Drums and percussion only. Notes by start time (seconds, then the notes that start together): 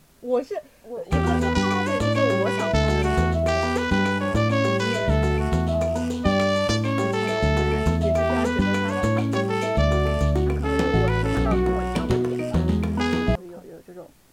1.11 high bongo, long guiro, claves, maracas
1.26 maracas
1.41 high bongo, short guiro, maracas
1.56 short guiro, maracas
1.71 high bongo, long guiro, claves, maracas
1.86 maracas
2.00 high bongo, low bongo, short guiro, maracas
2.15 short guiro, claves, maracas
2.29 high bongo, long guiro, maracas
2.58 high bongo, short guiro, claves, maracas
2.74 high bongo, short guiro, maracas
2.88 high bongo, long guiro, maracas
3.02 high bongo, claves, maracas
3.17 high bongo, low bongo, short guiro, maracas
3.31 high bongo, short guiro, maracas
3.46 high bongo, long guiro, claves, maracas
3.61 maracas
3.75 high bongo, short guiro, maracas
3.91 short guiro, maracas
4.05 high bongo, long guiro, claves, maracas
4.35 high bongo, low bongo, short guiro, maracas
4.49 short guiro, claves, maracas
4.64 high bongo, long guiro, maracas
4.79 maracas
4.93 high bongo, short guiro, claves, maracas
5.08 high bongo, short guiro, maracas
5.22 high bongo, long guiro, maracas
5.38 high bongo, claves
5.52 high bongo, low bongo, short guiro, maracas
5.67 high bongo, short guiro, maracas
5.81 high bongo, long guiro, claves, maracas
5.96 maracas
6.10 high bongo, short guiro, maracas
6.25 short guiro, maracas
6.40 high bongo, long guiro, claves, maracas
6.55 maracas
6.69 high bongo, low bongo, short guiro, maracas
6.84 short guiro, claves, maracas
6.98 high bongo, long guiro, maracas
7.13 maracas
7.27 high bongo, short guiro, claves, maracas
7.42 high bongo, short guiro, maracas
7.57 high bongo, long guiro, maracas
7.72 high bongo, claves
7.86 high bongo, low bongo, short guiro, maracas
8.01 high bongo, short guiro, maracas
8.15 high bongo, long guiro, claves, maracas
8.44 high bongo, short guiro, maracas
8.59 short guiro, maracas
8.74 high bongo, long guiro, claves, maracas
8.88 maracas
9.02 high bongo, low bongo, short guiro, maracas
9.17 short guiro, claves, maracas
9.31 high bongo, long guiro, maracas
9.61 high bongo, short guiro, claves, maracas
9.76 high bongo, short guiro, maracas
9.91 high bongo, long guiro, maracas
10.06 high bongo, claves
10.20 high bongo, short guiro, maracas
10.35 low bongo, short guiro, maracas
10.50 high bongo, high conga, long guiro, claves
10.65 high conga
10.79 high bongo, high conga, short guiro
10.94 high conga, short guiro
11.08 high bongo, high conga, long guiro, claves
11.23 high conga
11.37 high bongo, low bongo, high conga, short guiro
11.50 high conga, short guiro, claves
11.64 high bongo, high conga, long guiro
11.81 high conga
11.94 high bongo, high conga, short guiro, claves
12.09 high bongo, high conga, short guiro
12.24 high bongo, high conga, long guiro
12.39 high bongo, high conga, claves
12.53 high bongo, low bongo, high conga, short guiro
12.68 high bongo, high conga, short guiro
12.83 high bongo, high conga, long guiro, claves
12.98 high conga
13.12 high bongo, high conga, short guiro
13.27 high conga, short guiro